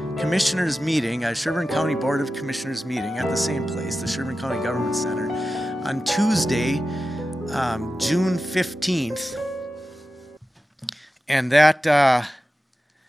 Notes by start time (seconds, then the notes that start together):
Already playing: D2 C3 D3 F#3 A3 E4 F#4 A4 C5 D5 E5
0.17 A4 C5 E5
1.47 D5
1.69 A2 G3 B3 C#4 E4 G4 C#5
2.97 F#5
3.19 F#2 E3 G3 G4 A#4 E5
3.24 A#3
4.50 F#4 A4 D5
4.74 B2 F#3 A3
4.79 D4
5.30 F#5
5.55 F#5
6.08 B4 D5 G#5
6.33 E2 B2 F#3 G#3 B3
6.38 D4
7.19 B4
7.41 G#4
7.62 F#4
7.81 E4
8.01 A2 G3 B3 C#4
9.10 C5
9.32 C5
9.37 C#5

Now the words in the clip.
commissioners meeting, a Sherburne County Board of Commissioners meeting at the same place, the Sherburne County Government Center, on Tuesday, um, June fifteenth, and that uh,